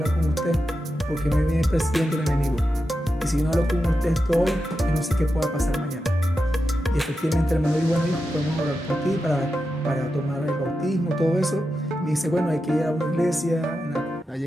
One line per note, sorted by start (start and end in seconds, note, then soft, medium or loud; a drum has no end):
0.00 2.54 D3 medium
0.00 7.59 F3 medium
0.00 2.54 A3 medium
0.00 2.54 C4 medium
0.00 2.54 F4 medium
0.05 0.33 D2 loud
0.05 high woodblock medium
0.05 shaker medium
0.23 shaker medium
0.37 0.50 C5 medium
0.37 closed hi-hat medium
0.37 cabasa medium
0.37 shaker medium
0.54 0.67 A1 medium
0.54 0.72 D3 medium
0.54 0.72 C4 medium
0.54 0.72 F4 medium
0.54 kick medium
0.54 shaker medium
0.69 cross-stick medium
0.69 high woodblock medium
0.69 shaker medium
0.85 shaker medium
1.00 1.27 A1 loud
1.00 1.13 D5 medium
1.00 kick loud
1.00 cross-stick medium
1.00 closed hi-hat medium
1.00 cabasa medium
1.00 shaker medium
1.17 high woodblock medium
1.17 shaker medium
1.32 1.73 D2 loud
1.32 1.44 C5 medium
1.32 kick loud
1.32 shaker medium
1.49 shaker medium
1.63 kick medium
1.63 closed hi-hat medium
1.63 cabasa medium
1.63 high woodblock medium
1.63 shaker medium
1.80 1.93 D2 medium
1.80 1.91 A4 medium
1.80 cross-stick medium
1.80 shaker medium
1.95 cross-stick medium
1.95 clap loud
1.95 shaker medium
2.12 high woodblock medium
2.12 shaker medium
2.26 2.54 A1 medium
2.26 2.46 D3 medium
2.26 2.46 C4 medium
2.26 2.46 F4 medium
2.26 2.39 A4 medium
2.26 closed hi-hat medium
2.26 cabasa medium
2.26 shaker medium
2.44 shaker loud
2.58 2.85 A#1 loud
2.58 2.78 D3 loud
2.58 2.78 A#3 medium
2.58 5.09 A#3 medium
2.58 7.60 D4 loud
2.58 2.78 F4 loud
2.58 kick loud
2.58 high woodblock medium
2.58 shaker medium
2.75 shaker medium
2.90 3.02 C5 medium
2.90 closed hi-hat medium
2.90 cabasa medium
2.90 shaker medium
3.06 3.46 A1 medium
3.06 3.24 D3 medium
3.06 3.25 A#3 medium
3.06 3.25 F4 medium
3.06 kick medium
3.06 shaker medium
3.21 cross-stick medium
3.21 high woodblock medium
3.21 shaker medium
3.38 shaker medium
3.53 3.80 A#1 loud
3.53 3.65 D5 medium
3.53 closed hi-hat medium
3.53 cabasa medium
3.53 shaker medium
3.70 cross-stick loud
3.70 high woodblock medium
3.70 shaker medium
3.84 4.34 A#1 loud
3.84 4.04 D3 medium
3.84 4.04 A#3 medium
3.84 4.04 F4 loud
3.84 4.30 C5 loud
3.84 kick loud
3.84 shaker medium
4.01 shaker medium
4.16 kick medium
4.16 closed hi-hat medium
4.16 cabasa medium
4.16 high woodblock medium
4.16 shaker medium
4.33 4.60 F1 medium
4.33 4.51 D3 medium
4.33 4.51 A#3 medium
4.33 4.51 F4 medium
4.33 cross-stick medium
4.33 shaker medium
4.47 4.60 C5 medium
4.47 cross-stick loud
4.47 clap medium
4.47 shaker medium
4.64 high woodblock medium
4.64 shaker medium
4.79 4.94 A1 medium
4.79 4.99 D3 medium
4.79 4.99 A#3 medium
4.79 4.99 F4 medium
4.79 4.92 D5 medium
4.79 closed hi-hat medium
4.79 cabasa medium
4.79 shaker medium
4.96 shaker medium
5.11 5.38 A#1 loud
5.11 7.61 C4 medium
5.11 high woodblock medium
5.11 shaker medium
5.28 shaker medium
5.42 5.55 C5 medium
5.42 closed hi-hat medium
5.42 cabasa medium
5.42 shaker medium
5.59 5.72 F1 medium
5.59 5.77 D3 medium
5.59 5.77 A#3 medium
5.59 5.77 F4 medium
5.59 shaker medium
5.74 cross-stick medium
5.74 high woodblock medium
5.74 shaker medium
5.91 shaker medium
6.06 6.33 F2 medium
6.06 6.18 D5 medium
6.06 cross-stick medium
6.06 closed hi-hat medium
6.06 cabasa medium
6.06 shaker medium
6.22 high woodblock medium
6.22 shaker medium
6.37 6.78 A#1 loud
6.37 6.50 C5 medium
6.37 shaker medium
6.54 cross-stick loud
6.54 shaker medium
6.69 closed hi-hat medium
6.69 cabasa medium
6.69 high woodblock medium
6.69 shaker medium
6.86 6.98 A#1 medium
6.86 6.97 A#4 medium
6.86 cross-stick loud
6.86 shaker medium
7.00 cross-stick medium
7.00 clap loud
7.00 shaker medium
7.17 high woodblock medium
7.17 shaker medium
7.32 7.59 C2 loud
7.32 7.51 D3 medium
7.32 7.51 A#3 medium
7.32 7.52 F4 medium
7.32 7.45 A#4 medium
7.32 closed hi-hat medium
7.32 cabasa medium
7.32 shaker medium
7.49 shaker medium
7.63 7.83 D3 medium
7.63 12.65 D3 medium
7.63 14.22 F3 medium
7.63 12.65 A3 medium
7.63 7.83 C4 medium
7.63 12.65 C4 medium
7.63 12.65 F4 medium
7.63 7.83 F4 medium
7.63 downlifter medium
7.95 8.08 C5 medium
8.12 8.30 D3 medium
8.12 8.30 C4 medium
8.12 8.30 F4 medium
8.59 8.71 D5 medium
8.90 9.09 D3 medium
8.90 9.09 C4 medium
8.90 9.10 F4 loud
8.90 9.35 C5 medium
9.38 9.56 D3 medium
9.38 9.56 C4 medium
9.38 9.56 F4 medium
9.53 9.66 C5 medium
9.84 10.04 D3 medium
9.84 10.04 C4 medium
9.84 10.04 F4 medium
9.84 9.97 D5 medium
10.48 10.60 C5 medium
10.64 10.82 D3 medium
10.64 10.83 C4 medium
10.64 10.83 F4 medium
11.11 11.23 D5 medium
11.42 11.55 C5 medium
11.91 12.02 A4 medium
12.37 12.57 D3 medium
12.37 12.57 C4 medium
12.37 12.57 F4 medium
12.37 12.49 A4 medium
12.68 12.88 D3 medium
12.68 14.22 A#3 medium
12.68 12.88 A#3 medium
12.68 14.22 D4 medium
12.68 12.88 F4 loud
13.01 13.13 C5 medium
13.17 13.35 D3 medium
13.17 13.35 A#3 medium
13.17 13.35 F4 medium
13.64 13.76 D5 medium
13.95 14.14 D3 medium
13.95 14.15 A#3 medium
13.95 14.15 F4 loud
13.95 14.22 C5 medium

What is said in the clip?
hablar con usted porque me viene persiguiendo el enemigo. Y si yo no hablo con usted hoy, yo no sé qué pueda pasar mañana. Y efectivamente el hermano dijo, bueno, hijo, podemos orar por ti para, para tomar el bautismo, todo eso. Y me dice, bueno, hay que ir a una iglesia allá